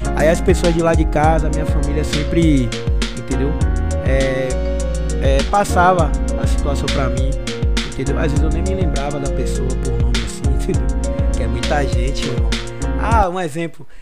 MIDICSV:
0, 0, Header, 1, 7, 480
1, 0, Start_track
1, 0, Key_signature, -5, "minor"
1, 0, Tempo, 594059
1, 999, Time_signature, 4, 2, 24, 8
1, 10693, End_track
2, 0, Start_track
2, 0, Title_t, "Marimba"
2, 0, Program_c, 0, 12
2, 1239, Note_on_c, 0, 73, 79
2, 1316, Note_off_c, 0, 73, 0
2, 1721, Note_on_c, 0, 73, 78
2, 1797, Note_off_c, 0, 73, 0
2, 1842, Note_on_c, 0, 73, 80
2, 1918, Note_off_c, 0, 73, 0
2, 1962, Note_on_c, 0, 72, 85
2, 2039, Note_off_c, 0, 72, 0
2, 2200, Note_on_c, 0, 70, 79
2, 2277, Note_off_c, 0, 70, 0
2, 3158, Note_on_c, 0, 73, 79
2, 3235, Note_off_c, 0, 73, 0
2, 3640, Note_on_c, 0, 73, 86
2, 3717, Note_off_c, 0, 73, 0
2, 3761, Note_on_c, 0, 73, 92
2, 3837, Note_off_c, 0, 73, 0
2, 3882, Note_on_c, 0, 72, 94
2, 3958, Note_off_c, 0, 72, 0
2, 4121, Note_on_c, 0, 70, 81
2, 4197, Note_off_c, 0, 70, 0
2, 4600, Note_on_c, 0, 70, 76
2, 4677, Note_off_c, 0, 70, 0
2, 5083, Note_on_c, 0, 73, 83
2, 5159, Note_off_c, 0, 73, 0
2, 5561, Note_on_c, 0, 73, 79
2, 5638, Note_off_c, 0, 73, 0
2, 5680, Note_on_c, 0, 73, 83
2, 5757, Note_off_c, 0, 73, 0
2, 5799, Note_on_c, 0, 72, 90
2, 5876, Note_off_c, 0, 72, 0
2, 6040, Note_on_c, 0, 70, 82
2, 6117, Note_off_c, 0, 70, 0
2, 6999, Note_on_c, 0, 73, 80
2, 7076, Note_off_c, 0, 73, 0
2, 7480, Note_on_c, 0, 72, 82
2, 7557, Note_off_c, 0, 72, 0
2, 7599, Note_on_c, 0, 70, 87
2, 7676, Note_off_c, 0, 70, 0
2, 7721, Note_on_c, 0, 68, 90
2, 7797, Note_off_c, 0, 68, 0
2, 7958, Note_on_c, 0, 70, 82
2, 8036, Note_off_c, 0, 70, 0
2, 8440, Note_on_c, 0, 68, 74
2, 8517, Note_off_c, 0, 68, 0
2, 8920, Note_on_c, 0, 73, 85
2, 8997, Note_off_c, 0, 73, 0
2, 9401, Note_on_c, 0, 73, 76
2, 9478, Note_off_c, 0, 73, 0
2, 9521, Note_on_c, 0, 73, 78
2, 9597, Note_off_c, 0, 73, 0
2, 9641, Note_on_c, 0, 72, 92
2, 9717, Note_off_c, 0, 72, 0
2, 9881, Note_on_c, 0, 70, 77
2, 9957, Note_off_c, 0, 70, 0
2, 10693, End_track
3, 0, Start_track
3, 0, Title_t, "Clean electric guitar"
3, 0, Program_c, 1, 27
3, 159, Note_on_c, 1, 61, 79
3, 163, Note_on_c, 1, 56, 66
3, 273, Note_off_c, 1, 61, 0
3, 275, Note_off_c, 1, 56, 0
3, 279, Note_on_c, 1, 65, 89
3, 284, Note_on_c, 1, 60, 75
3, 393, Note_off_c, 1, 65, 0
3, 396, Note_off_c, 1, 60, 0
3, 397, Note_on_c, 1, 68, 76
3, 402, Note_on_c, 1, 63, 65
3, 968, Note_off_c, 1, 68, 0
3, 971, Note_off_c, 1, 63, 0
3, 10693, End_track
4, 0, Start_track
4, 0, Title_t, "Grand piano"
4, 0, Program_c, 2, 0
4, 0, Control_c, 2, 64, 127
4, 0, Note_on_c, 2, 49, 81
4, 0, Note_on_c, 2, 56, 78
4, 0, Note_on_c, 2, 65, 93
4, 0, Note_on_c, 2, 75, 77
4, 25, Note_off_c, 2, 49, 0
4, 25, Note_on_c, 2, 49, 84
4, 39, Note_off_c, 2, 56, 0
4, 39, Note_on_c, 2, 56, 81
4, 39, Note_on_c, 2, 73, 74
4, 50, Note_off_c, 2, 65, 0
4, 50, Note_on_c, 2, 65, 96
4, 262, Note_off_c, 2, 73, 0
4, 279, Note_on_c, 2, 77, 72
4, 391, Note_off_c, 2, 77, 0
4, 399, Note_on_c, 2, 78, 71
4, 511, Note_off_c, 2, 78, 0
4, 517, Note_on_c, 2, 80, 76
4, 653, Note_off_c, 2, 49, 0
4, 660, Note_off_c, 2, 56, 0
4, 665, Note_off_c, 2, 65, 0
4, 741, Note_off_c, 2, 80, 0
4, 758, Note_on_c, 2, 77, 71
4, 982, Note_off_c, 2, 77, 0
4, 986, Note_on_c, 2, 49, 88
4, 998, Note_on_c, 2, 58, 84
4, 1010, Control_c, 2, 64, 0
4, 1011, Note_on_c, 2, 60, 98
4, 1016, Note_off_c, 2, 75, 0
4, 1141, Control_c, 2, 64, 127
4, 1225, Note_off_c, 2, 49, 0
4, 1231, Note_off_c, 2, 58, 0
4, 1238, Note_off_c, 2, 60, 0
4, 1345, Note_on_c, 2, 61, 79
4, 1357, Note_on_c, 2, 58, 70
4, 1370, Note_on_c, 2, 60, 88
4, 1973, Note_off_c, 2, 61, 0
4, 1979, Note_off_c, 2, 58, 0
4, 1985, Note_off_c, 2, 60, 0
4, 2665, Note_on_c, 2, 49, 91
4, 2678, Note_on_c, 2, 58, 86
4, 2689, Note_on_c, 2, 60, 106
4, 2827, Note_off_c, 2, 49, 0
4, 2834, Note_off_c, 2, 58, 0
4, 2839, Note_off_c, 2, 60, 0
4, 2907, Note_on_c, 2, 51, 91
4, 2918, Note_on_c, 2, 61, 81
4, 2928, Control_c, 2, 64, 0
4, 2931, Note_on_c, 2, 66, 99
4, 3049, Control_c, 2, 64, 127
4, 3146, Note_off_c, 2, 51, 0
4, 3151, Note_off_c, 2, 61, 0
4, 3158, Note_off_c, 2, 66, 0
4, 3266, Note_on_c, 2, 51, 81
4, 3280, Note_on_c, 2, 61, 72
4, 3291, Note_on_c, 2, 66, 85
4, 3893, Note_off_c, 2, 51, 0
4, 3900, Note_off_c, 2, 61, 0
4, 3906, Note_off_c, 2, 66, 0
4, 4588, Note_on_c, 2, 51, 75
4, 4600, Note_on_c, 2, 61, 73
4, 4612, Note_on_c, 2, 65, 86
4, 4749, Note_off_c, 2, 51, 0
4, 4755, Note_off_c, 2, 61, 0
4, 4761, Note_off_c, 2, 65, 0
4, 4827, Note_on_c, 2, 49, 90
4, 4840, Note_on_c, 2, 58, 85
4, 4851, Control_c, 2, 64, 0
4, 4852, Note_on_c, 2, 60, 97
4, 4994, Control_c, 2, 64, 127
4, 5066, Note_off_c, 2, 49, 0
4, 5072, Note_off_c, 2, 58, 0
4, 5078, Note_off_c, 2, 60, 0
4, 5187, Note_on_c, 2, 61, 80
4, 5200, Note_on_c, 2, 58, 72
4, 5213, Note_on_c, 2, 60, 90
4, 5814, Note_off_c, 2, 61, 0
4, 5820, Note_off_c, 2, 58, 0
4, 5827, Note_off_c, 2, 60, 0
4, 6506, Note_on_c, 2, 49, 98
4, 6518, Note_on_c, 2, 58, 84
4, 6531, Note_on_c, 2, 60, 99
4, 6668, Note_off_c, 2, 49, 0
4, 6674, Note_off_c, 2, 58, 0
4, 6680, Note_off_c, 2, 60, 0
4, 6747, Note_on_c, 2, 49, 90
4, 6760, Note_on_c, 2, 56, 83
4, 6769, Control_c, 2, 64, 0
4, 6772, Note_on_c, 2, 65, 97
4, 6936, Control_c, 2, 64, 127
4, 6986, Note_off_c, 2, 49, 0
4, 6992, Note_off_c, 2, 56, 0
4, 6998, Note_off_c, 2, 65, 0
4, 7107, Note_on_c, 2, 49, 82
4, 7119, Note_on_c, 2, 56, 73
4, 7132, Note_on_c, 2, 65, 88
4, 7734, Note_off_c, 2, 49, 0
4, 7740, Note_off_c, 2, 56, 0
4, 7746, Note_off_c, 2, 65, 0
4, 8427, Note_on_c, 2, 49, 79
4, 8441, Note_on_c, 2, 56, 72
4, 8453, Note_on_c, 2, 65, 87
4, 8588, Note_off_c, 2, 49, 0
4, 8595, Note_off_c, 2, 56, 0
4, 8601, Note_off_c, 2, 65, 0
4, 8667, Note_on_c, 2, 49, 86
4, 8680, Note_on_c, 2, 58, 79
4, 8688, Control_c, 2, 64, 0
4, 8692, Note_on_c, 2, 60, 98
4, 8824, Control_c, 2, 64, 127
4, 8906, Note_off_c, 2, 49, 0
4, 8912, Note_off_c, 2, 58, 0
4, 8918, Note_off_c, 2, 60, 0
4, 9029, Note_on_c, 2, 61, 78
4, 9041, Note_on_c, 2, 58, 73
4, 9053, Note_on_c, 2, 60, 87
4, 9655, Note_off_c, 2, 61, 0
4, 9661, Note_off_c, 2, 58, 0
4, 9667, Note_off_c, 2, 60, 0
4, 10345, Note_on_c, 2, 49, 93
4, 10358, Note_on_c, 2, 58, 85
4, 10370, Note_on_c, 2, 60, 103
4, 10507, Note_off_c, 2, 49, 0
4, 10514, Note_off_c, 2, 58, 0
4, 10520, Note_off_c, 2, 60, 0
4, 10586, Note_on_c, 2, 51, 88
4, 10597, Note_on_c, 2, 61, 84
4, 10609, Control_c, 2, 64, 0
4, 10611, Note_on_c, 2, 66, 102
4, 10693, Note_off_c, 2, 51, 0
4, 10693, Note_off_c, 2, 61, 0
4, 10693, Note_off_c, 2, 66, 0
4, 10693, End_track
5, 0, Start_track
5, 0, Title_t, "Analog synth pad"
5, 0, Program_c, 3, 89
5, 0, Note_on_c, 3, 46, 88
5, 0, Note_on_c, 3, 53, 75
5, 0, Note_on_c, 3, 56, 75
5, 0, Note_on_c, 3, 65, 92
5, 968, Note_off_c, 3, 46, 0
5, 968, Note_off_c, 3, 65, 0
5, 980, Note_off_c, 3, 53, 0
5, 981, Note_off_c, 3, 56, 0
5, 999, Note_on_c, 3, 65, 93
5, 999, Note_on_c, 3, 72, 76
5, 1001, Note_on_c, 3, 46, 86
5, 1001, Note_on_c, 3, 58, 78
5, 2900, Note_off_c, 3, 65, 0
5, 2900, Note_off_c, 3, 72, 0
5, 2901, Note_off_c, 3, 46, 0
5, 2921, Note_on_c, 3, 61, 77
5, 2924, Note_on_c, 3, 51, 82
5, 2924, Note_on_c, 3, 66, 97
5, 4821, Note_off_c, 3, 61, 0
5, 4822, Note_off_c, 3, 51, 0
5, 4823, Note_off_c, 3, 66, 0
5, 4839, Note_on_c, 3, 72, 76
5, 4841, Note_on_c, 3, 46, 85
5, 4841, Note_on_c, 3, 65, 90
5, 6728, Note_off_c, 3, 58, 0
5, 6740, Note_off_c, 3, 72, 0
5, 6761, Note_on_c, 3, 53, 77
5, 6761, Note_on_c, 3, 56, 75
5, 8648, Note_off_c, 3, 46, 0
5, 8648, Note_off_c, 3, 65, 0
5, 8661, Note_off_c, 3, 53, 0
5, 8661, Note_off_c, 3, 56, 0
5, 8683, Note_on_c, 3, 65, 96
5, 8683, Note_on_c, 3, 72, 78
5, 8684, Note_on_c, 3, 46, 83
5, 8685, Note_on_c, 3, 58, 78
5, 10582, Note_off_c, 3, 46, 0
5, 10582, Note_off_c, 3, 65, 0
5, 10582, Note_off_c, 3, 72, 0
5, 10583, Note_off_c, 3, 58, 0
5, 10598, Note_on_c, 3, 66, 94
5, 10599, Note_on_c, 3, 51, 83
5, 10599, Note_on_c, 3, 58, 78
5, 10599, Note_on_c, 3, 61, 78
5, 10693, Note_off_c, 3, 51, 0
5, 10693, Note_off_c, 3, 58, 0
5, 10693, Note_off_c, 3, 61, 0
5, 10693, Note_off_c, 3, 66, 0
5, 10693, End_track
6, 0, Start_track
6, 0, Title_t, "Analog synth bass"
6, 0, Program_c, 4, 38
6, 0, Note_on_c, 4, 32, 99
6, 608, Note_off_c, 4, 32, 0
6, 758, Note_on_c, 4, 37, 109
6, 860, Note_off_c, 4, 37, 0
6, 999, Note_on_c, 4, 34, 119
6, 1303, Note_off_c, 4, 34, 0
6, 1360, Note_on_c, 4, 36, 91
6, 1664, Note_off_c, 4, 36, 0
6, 1717, Note_on_c, 4, 34, 96
6, 1921, Note_off_c, 4, 34, 0
6, 2678, Note_on_c, 4, 34, 99
6, 2881, Note_off_c, 4, 34, 0
6, 2918, Note_on_c, 4, 39, 105
6, 3223, Note_off_c, 4, 39, 0
6, 3280, Note_on_c, 4, 36, 88
6, 3381, Note_off_c, 4, 36, 0
6, 3639, Note_on_c, 4, 34, 93
6, 4447, Note_off_c, 4, 34, 0
6, 4599, Note_on_c, 4, 39, 105
6, 4701, Note_off_c, 4, 39, 0
6, 4839, Note_on_c, 4, 34, 103
6, 5144, Note_off_c, 4, 34, 0
6, 5200, Note_on_c, 4, 36, 95
6, 5504, Note_off_c, 4, 36, 0
6, 5559, Note_on_c, 4, 34, 102
6, 5762, Note_off_c, 4, 34, 0
6, 6519, Note_on_c, 4, 34, 103
6, 6722, Note_off_c, 4, 34, 0
6, 6759, Note_on_c, 4, 37, 99
6, 7064, Note_off_c, 4, 37, 0
6, 7121, Note_on_c, 4, 34, 88
6, 7222, Note_off_c, 4, 34, 0
6, 7479, Note_on_c, 4, 32, 100
6, 8287, Note_off_c, 4, 32, 0
6, 8439, Note_on_c, 4, 37, 108
6, 8540, Note_off_c, 4, 37, 0
6, 8679, Note_on_c, 4, 34, 116
6, 8983, Note_off_c, 4, 34, 0
6, 9040, Note_on_c, 4, 36, 87
6, 9344, Note_off_c, 4, 36, 0
6, 9398, Note_on_c, 4, 34, 94
6, 9602, Note_off_c, 4, 34, 0
6, 10358, Note_on_c, 4, 34, 100
6, 10562, Note_off_c, 4, 34, 0
6, 10598, Note_on_c, 4, 39, 105
6, 10693, Note_off_c, 4, 39, 0
6, 10693, End_track
7, 0, Start_track
7, 0, Title_t, "Drums"
7, 38, Note_on_c, 9, 42, 73
7, 119, Note_off_c, 9, 42, 0
7, 158, Note_on_c, 9, 42, 59
7, 239, Note_off_c, 9, 42, 0
7, 279, Note_on_c, 9, 42, 73
7, 360, Note_off_c, 9, 42, 0
7, 402, Note_on_c, 9, 36, 97
7, 482, Note_off_c, 9, 36, 0
7, 519, Note_on_c, 9, 37, 90
7, 519, Note_on_c, 9, 38, 118
7, 520, Note_on_c, 9, 42, 82
7, 600, Note_off_c, 9, 37, 0
7, 600, Note_off_c, 9, 38, 0
7, 601, Note_off_c, 9, 42, 0
7, 640, Note_on_c, 9, 42, 57
7, 720, Note_off_c, 9, 42, 0
7, 757, Note_on_c, 9, 42, 75
7, 759, Note_on_c, 9, 36, 101
7, 838, Note_off_c, 9, 42, 0
7, 840, Note_off_c, 9, 36, 0
7, 999, Note_on_c, 9, 36, 110
7, 999, Note_on_c, 9, 42, 80
7, 1080, Note_off_c, 9, 36, 0
7, 1080, Note_off_c, 9, 42, 0
7, 1119, Note_on_c, 9, 42, 47
7, 1200, Note_off_c, 9, 42, 0
7, 1238, Note_on_c, 9, 42, 77
7, 1319, Note_off_c, 9, 42, 0
7, 1360, Note_on_c, 9, 36, 90
7, 1441, Note_off_c, 9, 36, 0
7, 1480, Note_on_c, 9, 42, 86
7, 1561, Note_off_c, 9, 42, 0
7, 1718, Note_on_c, 9, 42, 72
7, 1720, Note_on_c, 9, 38, 107
7, 1799, Note_off_c, 9, 42, 0
7, 1801, Note_off_c, 9, 38, 0
7, 1957, Note_on_c, 9, 42, 70
7, 1958, Note_on_c, 9, 36, 95
7, 2038, Note_off_c, 9, 42, 0
7, 2039, Note_off_c, 9, 36, 0
7, 2078, Note_on_c, 9, 42, 59
7, 2158, Note_off_c, 9, 42, 0
7, 2199, Note_on_c, 9, 42, 72
7, 2200, Note_on_c, 9, 38, 70
7, 2279, Note_off_c, 9, 42, 0
7, 2281, Note_off_c, 9, 38, 0
7, 2321, Note_on_c, 9, 36, 94
7, 2402, Note_off_c, 9, 36, 0
7, 2438, Note_on_c, 9, 37, 97
7, 2438, Note_on_c, 9, 38, 110
7, 2439, Note_on_c, 9, 42, 80
7, 2519, Note_off_c, 9, 37, 0
7, 2519, Note_off_c, 9, 38, 0
7, 2520, Note_off_c, 9, 42, 0
7, 2559, Note_on_c, 9, 42, 57
7, 2640, Note_off_c, 9, 42, 0
7, 2676, Note_on_c, 9, 42, 79
7, 2757, Note_off_c, 9, 42, 0
7, 2918, Note_on_c, 9, 36, 109
7, 2918, Note_on_c, 9, 42, 76
7, 2999, Note_off_c, 9, 36, 0
7, 2999, Note_off_c, 9, 42, 0
7, 3040, Note_on_c, 9, 42, 47
7, 3121, Note_off_c, 9, 42, 0
7, 3158, Note_on_c, 9, 42, 74
7, 3238, Note_off_c, 9, 42, 0
7, 3280, Note_on_c, 9, 36, 90
7, 3361, Note_off_c, 9, 36, 0
7, 3398, Note_on_c, 9, 38, 66
7, 3398, Note_on_c, 9, 42, 88
7, 3478, Note_off_c, 9, 38, 0
7, 3479, Note_off_c, 9, 42, 0
7, 3637, Note_on_c, 9, 42, 74
7, 3718, Note_off_c, 9, 42, 0
7, 3876, Note_on_c, 9, 42, 76
7, 3957, Note_off_c, 9, 42, 0
7, 3996, Note_on_c, 9, 42, 60
7, 4077, Note_off_c, 9, 42, 0
7, 4117, Note_on_c, 9, 42, 72
7, 4198, Note_off_c, 9, 42, 0
7, 4241, Note_on_c, 9, 36, 92
7, 4321, Note_off_c, 9, 36, 0
7, 4358, Note_on_c, 9, 37, 93
7, 4358, Note_on_c, 9, 38, 118
7, 4359, Note_on_c, 9, 42, 85
7, 4439, Note_off_c, 9, 37, 0
7, 4439, Note_off_c, 9, 38, 0
7, 4440, Note_off_c, 9, 42, 0
7, 4479, Note_on_c, 9, 42, 54
7, 4560, Note_off_c, 9, 42, 0
7, 4598, Note_on_c, 9, 42, 77
7, 4679, Note_off_c, 9, 42, 0
7, 4838, Note_on_c, 9, 42, 79
7, 4839, Note_on_c, 9, 36, 106
7, 4919, Note_off_c, 9, 42, 0
7, 4920, Note_off_c, 9, 36, 0
7, 4960, Note_on_c, 9, 42, 49
7, 5040, Note_off_c, 9, 42, 0
7, 5077, Note_on_c, 9, 42, 77
7, 5157, Note_off_c, 9, 42, 0
7, 5200, Note_on_c, 9, 36, 91
7, 5281, Note_off_c, 9, 36, 0
7, 5318, Note_on_c, 9, 42, 88
7, 5398, Note_off_c, 9, 42, 0
7, 5557, Note_on_c, 9, 42, 76
7, 5559, Note_on_c, 9, 38, 99
7, 5638, Note_off_c, 9, 42, 0
7, 5640, Note_off_c, 9, 38, 0
7, 5796, Note_on_c, 9, 42, 73
7, 5798, Note_on_c, 9, 36, 97
7, 5877, Note_off_c, 9, 42, 0
7, 5879, Note_off_c, 9, 36, 0
7, 5916, Note_on_c, 9, 42, 59
7, 5997, Note_off_c, 9, 42, 0
7, 6037, Note_on_c, 9, 42, 78
7, 6039, Note_on_c, 9, 38, 70
7, 6118, Note_off_c, 9, 42, 0
7, 6119, Note_off_c, 9, 38, 0
7, 6161, Note_on_c, 9, 36, 96
7, 6242, Note_off_c, 9, 36, 0
7, 6277, Note_on_c, 9, 37, 94
7, 6277, Note_on_c, 9, 38, 115
7, 6278, Note_on_c, 9, 42, 81
7, 6358, Note_off_c, 9, 37, 0
7, 6358, Note_off_c, 9, 38, 0
7, 6359, Note_off_c, 9, 42, 0
7, 6398, Note_on_c, 9, 42, 56
7, 6478, Note_off_c, 9, 42, 0
7, 6516, Note_on_c, 9, 42, 80
7, 6597, Note_off_c, 9, 42, 0
7, 6758, Note_on_c, 9, 42, 81
7, 6759, Note_on_c, 9, 36, 111
7, 6839, Note_off_c, 9, 36, 0
7, 6839, Note_off_c, 9, 42, 0
7, 6879, Note_on_c, 9, 42, 48
7, 6960, Note_off_c, 9, 42, 0
7, 6998, Note_on_c, 9, 42, 73
7, 7079, Note_off_c, 9, 42, 0
7, 7121, Note_on_c, 9, 36, 87
7, 7201, Note_off_c, 9, 36, 0
7, 7239, Note_on_c, 9, 38, 68
7, 7239, Note_on_c, 9, 42, 84
7, 7319, Note_off_c, 9, 38, 0
7, 7320, Note_off_c, 9, 42, 0
7, 7358, Note_on_c, 9, 42, 53
7, 7439, Note_off_c, 9, 42, 0
7, 7478, Note_on_c, 9, 42, 75
7, 7559, Note_off_c, 9, 42, 0
7, 7717, Note_on_c, 9, 42, 70
7, 7798, Note_off_c, 9, 42, 0
7, 7837, Note_on_c, 9, 42, 56
7, 7918, Note_off_c, 9, 42, 0
7, 7958, Note_on_c, 9, 42, 74
7, 8039, Note_off_c, 9, 42, 0
7, 8081, Note_on_c, 9, 36, 92
7, 8162, Note_off_c, 9, 36, 0
7, 8198, Note_on_c, 9, 37, 93
7, 8198, Note_on_c, 9, 38, 111
7, 8199, Note_on_c, 9, 42, 84
7, 8278, Note_off_c, 9, 37, 0
7, 8278, Note_off_c, 9, 38, 0
7, 8280, Note_off_c, 9, 42, 0
7, 8319, Note_on_c, 9, 42, 54
7, 8399, Note_off_c, 9, 42, 0
7, 8437, Note_on_c, 9, 42, 78
7, 8439, Note_on_c, 9, 36, 96
7, 8518, Note_off_c, 9, 42, 0
7, 8519, Note_off_c, 9, 36, 0
7, 8678, Note_on_c, 9, 42, 77
7, 8679, Note_on_c, 9, 36, 109
7, 8759, Note_off_c, 9, 36, 0
7, 8759, Note_off_c, 9, 42, 0
7, 8800, Note_on_c, 9, 42, 50
7, 8881, Note_off_c, 9, 42, 0
7, 8917, Note_on_c, 9, 42, 76
7, 8998, Note_off_c, 9, 42, 0
7, 9040, Note_on_c, 9, 36, 92
7, 9121, Note_off_c, 9, 36, 0
7, 9159, Note_on_c, 9, 42, 85
7, 9240, Note_off_c, 9, 42, 0
7, 9397, Note_on_c, 9, 42, 75
7, 9399, Note_on_c, 9, 38, 108
7, 9478, Note_off_c, 9, 42, 0
7, 9480, Note_off_c, 9, 38, 0
7, 9636, Note_on_c, 9, 42, 73
7, 9638, Note_on_c, 9, 36, 95
7, 9716, Note_off_c, 9, 42, 0
7, 9718, Note_off_c, 9, 36, 0
7, 9756, Note_on_c, 9, 42, 56
7, 9837, Note_off_c, 9, 42, 0
7, 9876, Note_on_c, 9, 42, 76
7, 9878, Note_on_c, 9, 38, 70
7, 9957, Note_off_c, 9, 42, 0
7, 9959, Note_off_c, 9, 38, 0
7, 10000, Note_on_c, 9, 36, 98
7, 10081, Note_off_c, 9, 36, 0
7, 10118, Note_on_c, 9, 37, 97
7, 10118, Note_on_c, 9, 38, 112
7, 10119, Note_on_c, 9, 42, 86
7, 10198, Note_off_c, 9, 37, 0
7, 10198, Note_off_c, 9, 38, 0
7, 10199, Note_off_c, 9, 42, 0
7, 10238, Note_on_c, 9, 42, 57
7, 10318, Note_off_c, 9, 42, 0
7, 10356, Note_on_c, 9, 42, 79
7, 10437, Note_off_c, 9, 42, 0
7, 10597, Note_on_c, 9, 42, 82
7, 10598, Note_on_c, 9, 36, 107
7, 10678, Note_off_c, 9, 36, 0
7, 10678, Note_off_c, 9, 42, 0
7, 10693, End_track
0, 0, End_of_file